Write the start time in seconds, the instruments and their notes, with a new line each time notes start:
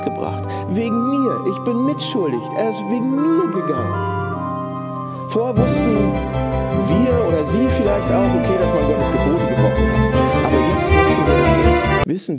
Already playing: harp G2 C4 D#4 C5, clarinet G4, cor anglais D#5, flute section G5
0.26 harp G2
0.30 harp B3
0.35 harp G4
0.40 harp D5
0.44 clarinet G4, cor anglais B4
0.66 harp C3
0.71 harp C4
0.75 harp G4
0.79 harp C5
0.84 clarinet C4, cor anglais C5, flute section D#6
1.23 flute section D6
1.62 flute section C6
1.83 harp D#3
1.88 harp C4
1.92 harp G4
1.97 harp C5
2.01 clarinet D#4, flute section G5
2.31 flute section G#5
2.40 flute section G5
2.99 harp E3
3.03 harp C4
3.08 harp G4
3.12 clarinet E4, harp A#4
3.16 cor anglais C5, flute section E6
3.36 harp F3, flute section C6
3.42 harp D#4
3.46 harp F4
3.51 harp G#4, cor anglais D#5, flute section D6
3.55 clarinet F4
3.77 harp G2
3.81 harp D4, flute section C6
3.86 harp F4
3.90 clarinet G4, harp G#4, cor anglais F5
3.94 flute section B5
4.15 harp C3, flute section D6
4.21 harp C4
4.26 harp D#4
4.30 harp G4, cor anglais D#5
4.35 clarinet C4, flute section C6
4.75 cor anglais D#5
4.95 cor anglais D5
5.15 cor anglais C5
5.36 cor anglais D#5
5.57 double bass section C2, timpani C3, harp C3, cello section D4, viola section G4, violin section C5 E5 G5, french horn section C5 E5, clarinet D5, cor anglais D5, flute section E5
5.76 double bass section C2, harp C4, violin section C5 E5 G5
5.95 double bass section C2, harp G4, violin section C5 E5 G5, cor anglais C5, flute section G5
6.14 double bass section C2, cello section C4, cor anglais B4, clarinet C5, violin section C5 E5 G5, harp C5
6.33 double bass section C2, harp G4, cor anglais A4, viola section A4, violin section C5 E5 G5, flute section G5
6.52 double bass section C2, harp C4, cor anglais B4, violin section C5 E5 G5
6.70 double bass section E2, harp E3, cello section G3, clarinet G4, viola section G4, violin section C5 E5 G5, cor anglais C5, flute section E5
6.90 double bass section E2, cello section B3, harp E4, clarinet B4, violin section C5 E5 G5
7.09 double bass section E2, cello section C4, viola section A4, violin section C5 E5 G5, harp C5, clarinet C5, cor anglais D5
7.28 double bass section E2, violin section C5 E5 G5, cor anglais C5, harp E5
7.47 double bass section E2, cello section C4, viola section G4, clarinet C5, harp C5, violin section C5 E5 G5, flute section E5
7.67 double bass section E2, harp E4, violin section C5 E5 G5
7.85 double bass section A1, harp A2, cello section B3, viola section A4, clarinet B4, violin section C5 E5 A5, french horn section C5 E5, cor anglais D5, flute section E5
8.05 double bass section A1, harp C4, violin section C5 E5 A5
8.23 double bass section A1, harp A4, violin section C5 E5 A5, viola section D5, flute section G5
8.42 double bass section A1, cello section A3, clarinet A4, harp C5, violin section C5 E5 A5, flute section F5
8.61 double bass section A1, harp A4, viola section C5, cor anglais C5, violin section C5 E5 A5
8.79 double bass section A1, harp C4, cor anglais C5, violin section C5 E5 A5
8.99 double bass section C2, harp C3, cello section E3, clarinet E4, cor anglais B4, violin section C5 E5 A5, viola section E5, flute section E5
9.18 double bass section C2, cello section G3, harp C4, clarinet G4, violin section C5 E5 A5
9.36 double bass section C2, cello section A3, clarinet A4, harp A4, cor anglais A4, viola section C5, violin section C5 E5 A5
9.56 double bass section C2, cor anglais B4, harp C5, violin section C5 E5 A5
9.74 double bass section C2, cello section A3, clarinet A4, harp A4, viola section A4, violin section C5 E5 A5, cor anglais C5, flute section E5
9.94 double bass section C2, harp C4, violin section C5 E5 A5
10.12 double bass section D#2, harp D#3, cello section C4, viola section G4, french horn section G4 C5, clarinet C5, cor anglais C5, violin section C5 D#5 G5, flute section G5
10.31 double bass section D#2, cello section D4, harp D#4, violin section C5 D#5 G5, clarinet D5
10.50 double bass section D#2, cello section D#4, cor anglais C5, harp C5, violin section C5 D#5 G5, clarinet D#5, flute section G5
10.70 double bass section D#2, violin section C5 D#5 G5, harp D#5
10.76 cello section F4, clarinet F5
10.88 double bass section D#2, cello section G4, cor anglais C5, violin section C5 D#5 G5, harp C5, clarinet G5, flute section G5
11.07 double bass section D#2, cello section D#4, harp D#4, violin section C5 D#5 G5, clarinet D#5
11.26 double bass section D2, harp D3, cello section F4, cor anglais B4, french horn section B4 F5, violin section B4 F5, viola section B4, clarinet F5, flute section F5
11.45 double bass section D2, harp B3, cello section E4, violin section B4 F5, clarinet E5
11.64 double bass section D2, cello section F4, cor anglais B4, violin section B4 F5, harp B4, viola section D5, clarinet F5, flute section F5
11.83 double bass section D2, harp F4, violin section B4 F5
11.89 cello section G4, clarinet G5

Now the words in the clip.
gebracht. Wegen mir. Ich bin mitschuldig. Er ist wegen mir gegangen. Vorher wussten wir oder Sie vielleicht auch, okay, dass man Gottes Gebote gebrochen hat. Aber jetzt wussten wir, dass wir, wissen